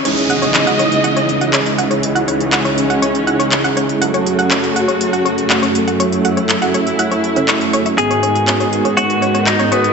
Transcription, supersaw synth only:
X:1
M:4/4
L:1/8
Q:1/4=121
K:C#m
V:1 name="Supersaw synth"
[C,G,CDEG]8- | [C,G,CDEG]8 | [F,A,CFA]8- | [F,A,CFA]8 |
[G,,G,B,DFG]8 |]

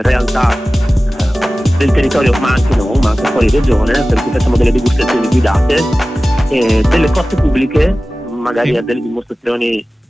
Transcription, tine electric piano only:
X:1
M:4/4
L:1/16
Q:"Swing 16ths" 1/4=131
K:Em
V:1 name="Tine electric piano"
[A,FGd]8- [A,FGd]3 [A,FGd] [A,FGd] z3 | [A,FGd]8- [A,FGd]3 [A,FGd] [A,FGd] z3 | [B,FAd]8- [B,FAd]3 [B,FAd] [B,FAd] z3 | [B,FAd]8- [B,FAd]3 [B,FAd] [B,FAd] z3 |
[A,FGd] z2 [A,FGd]2 z8 z3 |]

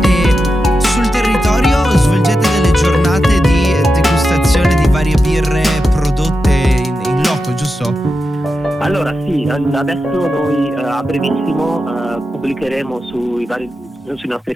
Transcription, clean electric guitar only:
X:1
M:4/4
L:1/16
Q:1/4=150
K:F#m
V:1 name="Clean electric guitar"
c2 B6 A3 G G4 | A2 B6 c3 B c2 z2 | c2 B6 A2 G4 ^E2 | z16 |
z16 | z16 | z16 | z16 |
z16 |]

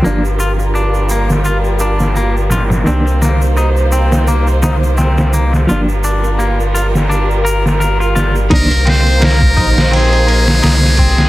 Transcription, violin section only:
X:1
M:4/4
L:1/8
Q:"Swing 16ths" 1/4=85
K:Cm
V:1 name="Violin section"
[G,FB]8 | [B,Ec]8 | [G,FB]8 | [B,Ec]8 |]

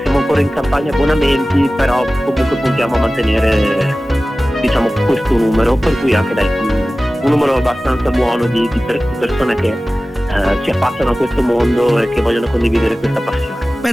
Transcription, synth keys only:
X:1
M:4/4
L:1/8
Q:1/4=104
K:B
V:1 name="Synth keys"
[A,CFA] [A,CFA] [A,CFA] [A,CFA] [A,CFA] [A,CFA] [A,CFc] [A,CFA] | [CEGB] [CEGB] [CEGc] [CEGc] [CEGc] [CEGB] [CEGB] [CEGA] | [B,DGB] [B,DGB] [B,DGB] [B,DGB] [A,CFA] [A,CFG] [A,CFA] [A,CFA] | [B,DFB] [B,DFB] [B,DFB] [B,DFB] [B,DFB] [B,DFB] [B,DFc] [B,DFA] |
[A,CFA] [A,CFA] [A,CFA] [A,CFA] [A,CFG] [A,CFA] [A,CFA] [A,CFA] | [CEGB] [CEGB] [CEGB] [CEGB] [CEGc] [CEGB] [CEGB] [CEGB] |]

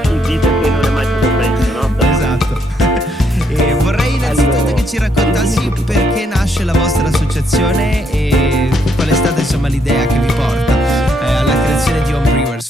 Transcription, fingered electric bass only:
X:1
M:4/4
L:1/16
Q:1/4=76
K:Bb
V:1 name="Fingered electric bass" clef=bass
F,,,3 F,,, G,,,2 A,,,2 z G,,, F,,,2 G,,,3 z | B,,,3 A,,, B,,,2 C,,2 z B,,, A,,,2 B,,,3 z | F,,,3 F,,, G,,,2 A,,,2 z G,,, F,,,2 G,,,3 z | B,,,3 A,,, B,,,2 C,,2 z B,,, A,,,2 B,,,3 z |]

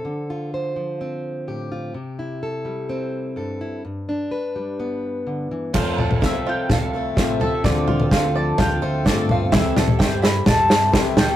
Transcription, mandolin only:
X:1
M:4/4
L:1/8
Q:1/4=127
K:C
V:1 name="Mandolin"
z8 | z8 | z8 | c2 e g f2 z e |
d2 f a g2 z f | e2 g b a2 z g |]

